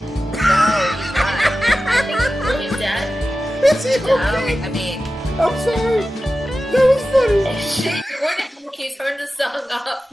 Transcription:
Already playing: A2 D3 A3 D4 E4
0.02 A3 D4 E4 A4
0.15 A1, kick, closed hi-hat
0.27 A3 D4 E4 A4
0.40 D2 A3 D4 E4 A4, kick, closed hi-hat
0.52 A3 D4 E4 A4
0.65 A1 A2 D3 A3 D4 E4 A4, snare, closed hi-hat
0.91 F#1 A2 D3 A3 D4 E4 A4, closed hi-hat
1.04 snare
1.16 G1 G3 A3 D4 G4 A4, kick, closed hi-hat
1.42 G1 G3 D4 G4 A4, closed hi-hat
1.46 D5
1.67 G1 G3 D4 G4 A4 F#5, kick, snare, closed hi-hat
1.93 G3 D4 G4 A4 E5, closed hi-hat
2.06 D4 G4 A4
2.19 G1 D5, kick, closed hi-hat
2.31 D4 G4 A4, snare
2.43 G3 D4 G4 A4 C#5, kick, closed hi-hat
2.58 D4 G4 A4
2.70 G1 G3 D4 G4 A4, snare, closed hi-hat
2.95 G#1 G3 A3 D4 G4 A4 D5, closed hi-hat
3.20 A1 A2 D3 A3 D4 E4 A4, kick, closed hi-hat
3.46 A3 D4 E4 A4, closed hi-hat
3.71 A2 D3 A3 D4 E4 A4, snare, closed hi-hat
3.96 A1 A3 D4 E4 A4, closed hi-hat
4.10 A3 D4 E4 A4
4.22 A1, kick, closed hi-hat
4.35 A3 D4 E4 A4, snare
4.48 D2 A3 D4 E4 A4, kick, closed hi-hat
4.62 A3 D4 E4 A4
4.73 A1 A2 D3 A3 D4 E4 A4, snare, closed hi-hat
4.99 C#2 A2 D3 A3 D4 E4 A4, closed hi-hat
5.24 D2 D3 A3 D4 E4 F#4 A4, kick, closed hi-hat
5.49 D2 A3 E4 F#4 A4 D5, closed hi-hat
5.73 D2 D3 A3 E4 F#5, kick, snare, closed hi-hat
5.77 F#4 A4
5.98 E5, closed hi-hat
6.02 A3 E4 F#4 A4
6.15 E4 F#4 A4, snare
6.24 D2 D5, kick, closed hi-hat
6.40 E4 F#4 A4
6.49 C#5, kick, closed hi-hat
6.53 A3 E4 F#4 A4
6.66 E4 F#4 A4
6.76 D2 D3 A3 E4 F#4 A4, snare, closed hi-hat
6.98 G1 D5
7.02 D3 A3 D4 E4 F#4 A4, closed hi-hat
7.16 snare
7.27 A1 A2 D3 A3 D4 E4 A4, kick, closed hi-hat
7.52 A3 D4 E4 A4, closed hi-hat
7.77 A2 D3 A3 D4 E4 A4, snare, closed hi-hat

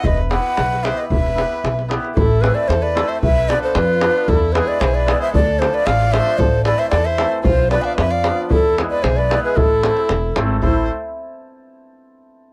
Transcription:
0.04 E1 B4 D#5, davul low
0.17 davul high
0.30 B3 E4 G4 B4 F#5, davul high
0.57 B1, davul high
0.72 davul high
0.83 B3 E4 G4 B4 C5 E5, davul high
0.98 B4 D#5, davul high
1.09 E1 B4 E5, davul low
1.26 davul high
1.35 B3 E4 G4 B4, davul high
1.52 davul high
1.64 B1, davul high
1.79 davul high
1.88 B3 E4 G4 B4, davul high
2.05 davul high
2.15 A1 E4 A4, davul low
2.41 A3 C4 E4 G#4 A4 B4 C5, davul high
2.55 B4 D5
2.68 E2 A4 C5, davul high
2.82 B4 D5
2.95 A3 C4 E4 A4 C5, davul high
3.08 C5 E5
3.21 B1 B4 E5, davul low
3.48 F3 B3 D4 F4 B4 D5, davul high
3.62 A4 C5
3.75 F2 F4 B4, davul high
4.00 F3 B3 D4 F4 B4, davul high
4.28 E2 E4 A4, davul low
4.52 E3 G#3 B3 E4 G#4 A4 B4 C5, davul high
4.68 B4 D5
4.81 B1 G#4 C5, davul high
4.94 B4 D5
5.06 E3 G#3 B3 E4 G#4, davul high
5.21 C5 E5
5.33 D2 A4 D5, davul low
5.59 F3 A3 D4 F4 A4 C5, davul high
5.74 B4 D5
5.86 A1 D5 F5, davul high
6.01 davul high
6.12 F3 A3 D4 F4 A4 C5 E5, davul high
6.26 davul high
6.38 A1 A4 C5, davul low
6.65 E3 A3 C4 E4 A4 B4 D5, davul high
6.78 C5 E5
6.90 E2 A4 D5, davul high
7.05 C5 E5
7.18 E3 A3 C4 E4 A4, davul high
7.44 B1 F4 C5, davul low
7.70 F3 B3 D4 F4 B4 D5, davul high
7.82 D5 E5 F5 G#5
7.97 F2 B4 E5, davul high
8.11 D5 F5
8.24 F3 B3 D4 F4 B4, davul high
8.50 E2 E4 A4, davul low
8.78 G#3 B3 E4 G#4 B4, davul high
8.90 B4 D5
9.03 B1 G#4 C5, davul high
9.16 B4 D5
9.30 G#3 B3 E4 G#4 B4, davul high
9.43 G#4 B4
9.56 A1 E4 A4, davul low
9.82 A3 C4 E4 A4 C5, davul high
9.97 davul high
10.09 E1, davul high
10.36 G#1 A3 C4 E4 A4 C5, davul high
10.62 A1 A3 C4 E4 A4 C5, davul low

